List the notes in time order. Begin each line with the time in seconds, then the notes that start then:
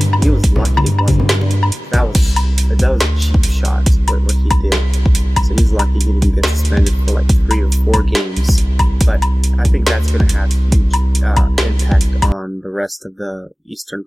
Already playing: G2
0.01 closed hi-hat
0.13 low woodblock
0.22 kick, closed hi-hat
0.43 C2, kick, closed hi-hat
0.56 low conga
0.65 closed hi-hat
0.77 high conga, low woodblock
0.86 G2, closed hi-hat
0.98 low woodblock
1.08 kick, closed hi-hat, muted conga, high conga
1.20 low conga
1.29 snare, closed hi-hat
1.41 muted conga
1.51 closed hi-hat
1.63 low woodblock
1.72 closed hi-hat
1.93 kick, closed hi-hat, muted conga, low conga
2.15 C2, kick, closed hi-hat, crash
2.36 closed hi-hat, low woodblock
2.58 closed hi-hat
2.79 kick, closed hi-hat
3.00 D2, snare, closed hi-hat
3.22 closed hi-hat
3.34 kick
3.43 C2, closed hi-hat
3.65 closed hi-hat
3.86 kick, closed hi-hat
4.08 closed hi-hat, low woodblock
4.29 closed hi-hat
4.51 kick, closed hi-hat, low woodblock
4.72 C2, snare, closed hi-hat
4.94 closed hi-hat
5.06 kick
5.15 closed hi-hat
5.36 C2, kick, closed hi-hat, low woodblock
5.58 C2, kick, closed hi-hat
5.79 closed hi-hat, low woodblock
6.01 closed hi-hat
6.22 kick, closed hi-hat
6.43 D2, snare, closed hi-hat
6.65 closed hi-hat
6.77 kick
6.86 C2, closed hi-hat
7.08 closed hi-hat
7.29 kick, closed hi-hat
7.51 closed hi-hat, low woodblock
7.72 closed hi-hat
7.94 kick, closed hi-hat, low woodblock
8.15 snare, closed hi-hat
8.36 C2, closed hi-hat
8.49 kick
8.58 closed hi-hat
8.79 kick, closed hi-hat, low woodblock
9.01 C2, kick, closed hi-hat
9.22 closed hi-hat, low woodblock
9.44 closed hi-hat
9.65 kick, closed hi-hat
9.86 D2, snare, closed hi-hat
10.08 closed hi-hat
10.20 kick
10.29 C2, closed hi-hat
10.51 closed hi-hat
10.72 kick, closed hi-hat
10.93 closed hi-hat, low woodblock
11.15 closed hi-hat
11.37 kick, closed hi-hat, low woodblock
11.58 C2, snare, closed hi-hat
11.79 closed hi-hat
11.92 kick
12.01 closed hi-hat
12.22 C2, kick, closed hi-hat, low woodblock